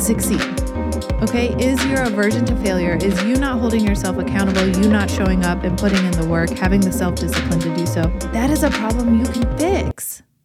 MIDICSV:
0, 0, Header, 1, 5, 480
1, 0, Start_track
1, 0, Tempo, 346821
1, 1517, Time_signature, 4, 2, 24, 8
1, 13718, End_track
2, 0, Start_track
2, 0, Title_t, "Ambient pad"
2, 0, Program_c, 0, 92
2, 0, Note_on_c, 0, 55, 83
2, 0, Note_on_c, 0, 60, 76
2, 0, Note_on_c, 0, 72, 87
2, 3422, Note_off_c, 0, 72, 0
2, 3431, Note_on_c, 0, 77, 90
2, 7261, Note_off_c, 0, 77, 0
2, 7284, Note_on_c, 0, 72, 89
2, 11107, Note_off_c, 0, 72, 0
2, 11128, Note_on_c, 0, 70, 88
2, 13718, Note_off_c, 0, 55, 0
2, 13718, Note_off_c, 0, 60, 0
2, 13718, Note_off_c, 0, 70, 0
2, 13718, End_track
3, 0, Start_track
3, 0, Title_t, "Felt piano"
3, 0, Program_c, 1, 0
3, 0, Control_c, 1, 64, 127
3, 0, Note_on_c, 1, 58, 80
3, 0, Note_on_c, 1, 60, 75
3, 0, Note_on_c, 1, 63, 103
3, 0, Note_on_c, 1, 67, 81
3, 0, Note_on_c, 1, 72, 82
3, 71, Note_off_c, 1, 72, 0
3, 71, Note_on_c, 1, 72, 79
3, 303, Note_off_c, 1, 72, 0
3, 316, Note_off_c, 1, 60, 0
3, 316, Note_on_c, 1, 60, 99
3, 534, Note_off_c, 1, 60, 0
3, 555, Note_on_c, 1, 60, 83
3, 773, Note_off_c, 1, 60, 0
3, 797, Note_on_c, 1, 72, 77
3, 1014, Note_off_c, 1, 72, 0
3, 1037, Note_off_c, 1, 63, 0
3, 1037, Note_on_c, 1, 63, 102
3, 1179, Note_off_c, 1, 63, 0
3, 1277, Note_on_c, 1, 60, 82
3, 1506, Note_off_c, 1, 60, 0
3, 1517, Note_on_c, 1, 72, 81
3, 1746, Note_off_c, 1, 72, 0
3, 1757, Note_on_c, 1, 60, 102
3, 1973, Note_off_c, 1, 60, 0
3, 1994, Note_on_c, 1, 60, 78
3, 2213, Note_off_c, 1, 60, 0
3, 2235, Note_on_c, 1, 72, 79
3, 2453, Note_off_c, 1, 72, 0
3, 2475, Note_on_c, 1, 63, 101
3, 2619, Note_off_c, 1, 63, 0
3, 2717, Note_on_c, 1, 60, 79
3, 2946, Note_off_c, 1, 60, 0
3, 2955, Note_on_c, 1, 72, 82
3, 3185, Note_off_c, 1, 72, 0
3, 3196, Note_on_c, 1, 60, 108
3, 3415, Note_off_c, 1, 60, 0
3, 3436, Note_on_c, 1, 60, 81
3, 3654, Note_off_c, 1, 60, 0
3, 3675, Note_on_c, 1, 72, 78
3, 3893, Note_off_c, 1, 72, 0
3, 3915, Note_on_c, 1, 63, 104
3, 4058, Note_off_c, 1, 63, 0
3, 4158, Note_on_c, 1, 60, 78
3, 4386, Note_off_c, 1, 60, 0
3, 4399, Note_on_c, 1, 72, 84
3, 4627, Note_off_c, 1, 72, 0
3, 4638, Note_on_c, 1, 60, 99
3, 4855, Note_off_c, 1, 60, 0
3, 4876, Note_on_c, 1, 60, 80
3, 5094, Note_off_c, 1, 60, 0
3, 5116, Note_on_c, 1, 72, 80
3, 5334, Note_off_c, 1, 72, 0
3, 5357, Note_on_c, 1, 63, 102
3, 5499, Note_off_c, 1, 63, 0
3, 5599, Note_on_c, 1, 60, 75
3, 5827, Note_off_c, 1, 60, 0
3, 5839, Note_on_c, 1, 72, 78
3, 6067, Note_off_c, 1, 72, 0
3, 6079, Note_on_c, 1, 60, 103
3, 6299, Note_off_c, 1, 60, 0
3, 6320, Note_on_c, 1, 60, 83
3, 6536, Note_off_c, 1, 60, 0
3, 6559, Note_on_c, 1, 62, 103
3, 6787, Note_off_c, 1, 62, 0
3, 6799, Note_on_c, 1, 72, 105
3, 7015, Note_off_c, 1, 72, 0
3, 7040, Note_on_c, 1, 63, 107
3, 7256, Note_off_c, 1, 63, 0
3, 7277, Note_on_c, 1, 60, 80
3, 7494, Note_off_c, 1, 60, 0
3, 7520, Note_on_c, 1, 72, 77
3, 7736, Note_off_c, 1, 72, 0
3, 7758, Note_on_c, 1, 63, 103
3, 7900, Note_off_c, 1, 63, 0
3, 7998, Note_on_c, 1, 60, 76
3, 8227, Note_off_c, 1, 60, 0
3, 8239, Note_on_c, 1, 72, 83
3, 8467, Note_off_c, 1, 72, 0
3, 8481, Note_on_c, 1, 60, 99
3, 8698, Note_off_c, 1, 60, 0
3, 8719, Note_on_c, 1, 60, 81
3, 8936, Note_off_c, 1, 60, 0
3, 8961, Note_on_c, 1, 72, 83
3, 9176, Note_off_c, 1, 72, 0
3, 9202, Note_on_c, 1, 63, 103
3, 9342, Note_off_c, 1, 63, 0
3, 9441, Note_on_c, 1, 60, 78
3, 9668, Note_off_c, 1, 60, 0
3, 9682, Note_on_c, 1, 72, 80
3, 9908, Note_off_c, 1, 72, 0
3, 9921, Note_on_c, 1, 60, 100
3, 10139, Note_off_c, 1, 60, 0
3, 10159, Note_on_c, 1, 60, 85
3, 10376, Note_off_c, 1, 60, 0
3, 10402, Note_on_c, 1, 72, 76
3, 10617, Note_off_c, 1, 72, 0
3, 10641, Note_on_c, 1, 63, 107
3, 10781, Note_off_c, 1, 63, 0
3, 10882, Note_on_c, 1, 60, 81
3, 11109, Note_off_c, 1, 60, 0
3, 11121, Note_on_c, 1, 72, 82
3, 11348, Note_off_c, 1, 72, 0
3, 11361, Note_on_c, 1, 60, 104
3, 11581, Note_off_c, 1, 60, 0
3, 11602, Note_on_c, 1, 60, 77
3, 11817, Note_off_c, 1, 60, 0
3, 11840, Note_on_c, 1, 72, 78
3, 12056, Note_off_c, 1, 72, 0
3, 12079, Note_on_c, 1, 63, 103
3, 12220, Note_off_c, 1, 63, 0
3, 12320, Note_on_c, 1, 60, 80
3, 12547, Note_off_c, 1, 60, 0
3, 12560, Note_on_c, 1, 72, 81
3, 12788, Note_off_c, 1, 72, 0
3, 12798, Note_on_c, 1, 60, 109
3, 13017, Note_off_c, 1, 60, 0
3, 13038, Note_on_c, 1, 60, 83
3, 13255, Note_off_c, 1, 60, 0
3, 13275, Note_on_c, 1, 72, 78
3, 13493, Note_off_c, 1, 72, 0
3, 13516, Note_on_c, 1, 63, 103
3, 13659, Note_off_c, 1, 63, 0
3, 13718, Note_off_c, 1, 58, 0
3, 13718, Note_off_c, 1, 67, 0
3, 13718, End_track
4, 0, Start_track
4, 0, Title_t, "Wobble bass"
4, 0, Program_c, 2, 39
4, 0, Note_on_c, 2, 36, 104
4, 542, Note_off_c, 2, 36, 0
4, 1034, Note_on_c, 2, 39, 95
4, 1386, Note_off_c, 2, 39, 0
4, 1881, Note_on_c, 2, 39, 95
4, 2712, Note_on_c, 2, 31, 85
4, 2732, Note_off_c, 2, 39, 0
4, 2831, Note_off_c, 2, 31, 0
4, 3195, Note_on_c, 2, 45, 94
4, 3418, Note_off_c, 2, 45, 0
4, 3436, Note_on_c, 2, 36, 104
4, 4382, Note_off_c, 2, 36, 0
4, 4875, Note_on_c, 2, 39, 94
4, 5226, Note_off_c, 2, 39, 0
4, 5722, Note_on_c, 2, 39, 95
4, 6316, Note_on_c, 2, 36, 101
4, 6337, Note_off_c, 2, 39, 0
4, 6685, Note_on_c, 2, 41, 84
4, 6706, Note_off_c, 2, 36, 0
4, 7163, Note_on_c, 2, 38, 81
4, 7184, Note_off_c, 2, 41, 0
4, 7268, Note_off_c, 2, 38, 0
4, 7276, Note_on_c, 2, 36, 99
4, 8222, Note_off_c, 2, 36, 0
4, 8716, Note_on_c, 2, 39, 98
4, 9067, Note_off_c, 2, 39, 0
4, 9565, Note_on_c, 2, 39, 95
4, 10402, Note_on_c, 2, 31, 86
4, 10422, Note_off_c, 2, 39, 0
4, 10516, Note_off_c, 2, 31, 0
4, 10875, Note_on_c, 2, 45, 94
4, 11098, Note_off_c, 2, 45, 0
4, 11116, Note_on_c, 2, 36, 106
4, 12062, Note_off_c, 2, 36, 0
4, 12556, Note_on_c, 2, 39, 96
4, 12907, Note_off_c, 2, 39, 0
4, 13403, Note_on_c, 2, 39, 91
4, 13718, Note_off_c, 2, 39, 0
4, 13718, End_track
5, 0, Start_track
5, 0, Title_t, "Drums"
5, 204, Note_on_c, 9, 45, 53
5, 316, Note_on_c, 9, 42, 66
5, 316, Note_on_c, 9, 54, 67
5, 343, Note_off_c, 9, 45, 0
5, 441, Note_on_c, 9, 39, 38
5, 455, Note_off_c, 9, 42, 0
5, 455, Note_off_c, 9, 54, 0
5, 554, Note_off_c, 9, 39, 0
5, 554, Note_on_c, 9, 39, 119
5, 693, Note_off_c, 9, 39, 0
5, 796, Note_on_c, 9, 42, 78
5, 797, Note_on_c, 9, 36, 108
5, 923, Note_off_c, 9, 42, 0
5, 923, Note_on_c, 9, 42, 36
5, 935, Note_off_c, 9, 36, 0
5, 1062, Note_off_c, 9, 42, 0
5, 1278, Note_on_c, 9, 42, 66
5, 1404, Note_on_c, 9, 54, 67
5, 1416, Note_off_c, 9, 42, 0
5, 1517, Note_on_c, 9, 36, 115
5, 1543, Note_off_c, 9, 54, 0
5, 1645, Note_on_c, 9, 45, 62
5, 1655, Note_off_c, 9, 36, 0
5, 1758, Note_on_c, 9, 42, 77
5, 1783, Note_off_c, 9, 45, 0
5, 1897, Note_off_c, 9, 42, 0
5, 2123, Note_on_c, 9, 45, 55
5, 2236, Note_on_c, 9, 42, 65
5, 2236, Note_on_c, 9, 54, 69
5, 2262, Note_off_c, 9, 45, 0
5, 2375, Note_off_c, 9, 42, 0
5, 2375, Note_off_c, 9, 54, 0
5, 2475, Note_on_c, 9, 39, 118
5, 2603, Note_on_c, 9, 45, 55
5, 2613, Note_off_c, 9, 39, 0
5, 2717, Note_on_c, 9, 42, 80
5, 2741, Note_off_c, 9, 45, 0
5, 2843, Note_off_c, 9, 42, 0
5, 2843, Note_on_c, 9, 39, 37
5, 2843, Note_on_c, 9, 42, 35
5, 2843, Note_on_c, 9, 54, 69
5, 2981, Note_off_c, 9, 39, 0
5, 2981, Note_off_c, 9, 42, 0
5, 2981, Note_off_c, 9, 54, 0
5, 3082, Note_on_c, 9, 54, 71
5, 3196, Note_on_c, 9, 42, 65
5, 3221, Note_off_c, 9, 54, 0
5, 3335, Note_off_c, 9, 42, 0
5, 3436, Note_on_c, 9, 36, 115
5, 3574, Note_off_c, 9, 36, 0
5, 3677, Note_on_c, 9, 42, 79
5, 3816, Note_off_c, 9, 42, 0
5, 4042, Note_on_c, 9, 45, 58
5, 4156, Note_on_c, 9, 42, 67
5, 4156, Note_on_c, 9, 54, 73
5, 4181, Note_off_c, 9, 45, 0
5, 4284, Note_on_c, 9, 39, 36
5, 4294, Note_off_c, 9, 42, 0
5, 4294, Note_off_c, 9, 54, 0
5, 4399, Note_off_c, 9, 39, 0
5, 4399, Note_on_c, 9, 39, 111
5, 4537, Note_off_c, 9, 39, 0
5, 4636, Note_on_c, 9, 36, 100
5, 4641, Note_on_c, 9, 42, 82
5, 4769, Note_off_c, 9, 42, 0
5, 4769, Note_on_c, 9, 42, 35
5, 4775, Note_off_c, 9, 36, 0
5, 4907, Note_off_c, 9, 42, 0
5, 5122, Note_on_c, 9, 42, 67
5, 5247, Note_on_c, 9, 54, 68
5, 5261, Note_off_c, 9, 42, 0
5, 5356, Note_on_c, 9, 36, 114
5, 5385, Note_off_c, 9, 54, 0
5, 5487, Note_on_c, 9, 45, 64
5, 5495, Note_off_c, 9, 36, 0
5, 5600, Note_on_c, 9, 42, 85
5, 5626, Note_off_c, 9, 45, 0
5, 5738, Note_off_c, 9, 42, 0
5, 5965, Note_on_c, 9, 45, 58
5, 6080, Note_on_c, 9, 42, 68
5, 6103, Note_off_c, 9, 45, 0
5, 6204, Note_on_c, 9, 39, 36
5, 6218, Note_off_c, 9, 42, 0
5, 6318, Note_off_c, 9, 39, 0
5, 6318, Note_on_c, 9, 39, 116
5, 6442, Note_on_c, 9, 45, 55
5, 6456, Note_off_c, 9, 39, 0
5, 6556, Note_on_c, 9, 37, 61
5, 6556, Note_on_c, 9, 42, 82
5, 6581, Note_off_c, 9, 45, 0
5, 6682, Note_off_c, 9, 42, 0
5, 6682, Note_on_c, 9, 42, 39
5, 6682, Note_on_c, 9, 54, 70
5, 6695, Note_off_c, 9, 37, 0
5, 6796, Note_on_c, 9, 37, 77
5, 6820, Note_off_c, 9, 42, 0
5, 6820, Note_off_c, 9, 54, 0
5, 6923, Note_off_c, 9, 37, 0
5, 6923, Note_on_c, 9, 37, 75
5, 6923, Note_on_c, 9, 54, 70
5, 7037, Note_on_c, 9, 42, 72
5, 7061, Note_off_c, 9, 37, 0
5, 7061, Note_off_c, 9, 54, 0
5, 7165, Note_on_c, 9, 37, 84
5, 7176, Note_off_c, 9, 42, 0
5, 7277, Note_on_c, 9, 36, 118
5, 7303, Note_off_c, 9, 37, 0
5, 7415, Note_off_c, 9, 36, 0
5, 7520, Note_on_c, 9, 42, 84
5, 7658, Note_off_c, 9, 42, 0
5, 7885, Note_on_c, 9, 45, 57
5, 8000, Note_on_c, 9, 42, 68
5, 8000, Note_on_c, 9, 54, 67
5, 8023, Note_off_c, 9, 45, 0
5, 8125, Note_on_c, 9, 39, 39
5, 8138, Note_off_c, 9, 42, 0
5, 8138, Note_off_c, 9, 54, 0
5, 8240, Note_off_c, 9, 39, 0
5, 8240, Note_on_c, 9, 39, 124
5, 8378, Note_off_c, 9, 39, 0
5, 8478, Note_on_c, 9, 36, 105
5, 8479, Note_on_c, 9, 42, 86
5, 8606, Note_off_c, 9, 42, 0
5, 8606, Note_on_c, 9, 42, 39
5, 8616, Note_off_c, 9, 36, 0
5, 8744, Note_off_c, 9, 42, 0
5, 8959, Note_on_c, 9, 42, 72
5, 9085, Note_on_c, 9, 54, 67
5, 9098, Note_off_c, 9, 42, 0
5, 9199, Note_on_c, 9, 36, 126
5, 9223, Note_off_c, 9, 54, 0
5, 9323, Note_on_c, 9, 45, 63
5, 9337, Note_off_c, 9, 36, 0
5, 9439, Note_on_c, 9, 42, 83
5, 9462, Note_off_c, 9, 45, 0
5, 9577, Note_off_c, 9, 42, 0
5, 9807, Note_on_c, 9, 45, 56
5, 9920, Note_on_c, 9, 42, 72
5, 9920, Note_on_c, 9, 54, 64
5, 9946, Note_off_c, 9, 45, 0
5, 10058, Note_off_c, 9, 42, 0
5, 10058, Note_off_c, 9, 54, 0
5, 10161, Note_on_c, 9, 39, 123
5, 10286, Note_on_c, 9, 45, 54
5, 10299, Note_off_c, 9, 39, 0
5, 10401, Note_on_c, 9, 42, 88
5, 10425, Note_off_c, 9, 45, 0
5, 10527, Note_off_c, 9, 42, 0
5, 10527, Note_on_c, 9, 39, 39
5, 10527, Note_on_c, 9, 42, 40
5, 10527, Note_on_c, 9, 54, 65
5, 10665, Note_off_c, 9, 39, 0
5, 10665, Note_off_c, 9, 42, 0
5, 10665, Note_off_c, 9, 54, 0
5, 10765, Note_on_c, 9, 54, 65
5, 10881, Note_on_c, 9, 42, 73
5, 10904, Note_off_c, 9, 54, 0
5, 11019, Note_off_c, 9, 42, 0
5, 11119, Note_on_c, 9, 36, 127
5, 11258, Note_off_c, 9, 36, 0
5, 11359, Note_on_c, 9, 42, 86
5, 11498, Note_off_c, 9, 42, 0
5, 11725, Note_on_c, 9, 45, 54
5, 11841, Note_on_c, 9, 42, 69
5, 11841, Note_on_c, 9, 54, 64
5, 11864, Note_off_c, 9, 45, 0
5, 11969, Note_on_c, 9, 39, 40
5, 11979, Note_off_c, 9, 42, 0
5, 11979, Note_off_c, 9, 54, 0
5, 12080, Note_off_c, 9, 39, 0
5, 12080, Note_on_c, 9, 39, 126
5, 12218, Note_off_c, 9, 39, 0
5, 12319, Note_on_c, 9, 36, 112
5, 12321, Note_on_c, 9, 42, 83
5, 12447, Note_off_c, 9, 42, 0
5, 12447, Note_on_c, 9, 42, 38
5, 12457, Note_off_c, 9, 36, 0
5, 12586, Note_off_c, 9, 42, 0
5, 12800, Note_on_c, 9, 42, 74
5, 12928, Note_on_c, 9, 54, 65
5, 12939, Note_off_c, 9, 42, 0
5, 13038, Note_on_c, 9, 36, 127
5, 13066, Note_off_c, 9, 54, 0
5, 13168, Note_on_c, 9, 45, 60
5, 13177, Note_off_c, 9, 36, 0
5, 13282, Note_on_c, 9, 42, 80
5, 13307, Note_off_c, 9, 45, 0
5, 13420, Note_off_c, 9, 42, 0
5, 13645, Note_on_c, 9, 45, 53
5, 13718, Note_off_c, 9, 45, 0
5, 13718, End_track
0, 0, End_of_file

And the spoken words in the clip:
succeed? Okay, is your aversion to failure, is you not holding yourself accountable, you not showing up and putting in the work, having the self discipline to do so, that is a problem you can fix.